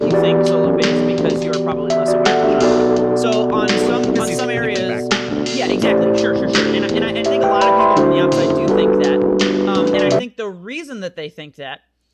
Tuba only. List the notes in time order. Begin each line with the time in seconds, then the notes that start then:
Already playing: D2
0.11 E2
0.65 F#2
0.82 B1
1.18 D2
2.43 D2
2.61 B1
3.50 C2
3.68 B1
4.04 C2
5.11 D2
5.29 D2
5.65 G1
5.82 A1
6.36 C2
6.54 D2
6.90 E2
7.97 D2
8.15 F#2
8.33 F#1
8.68 G1
9.22 F#1
9.40 G1
9.76 A1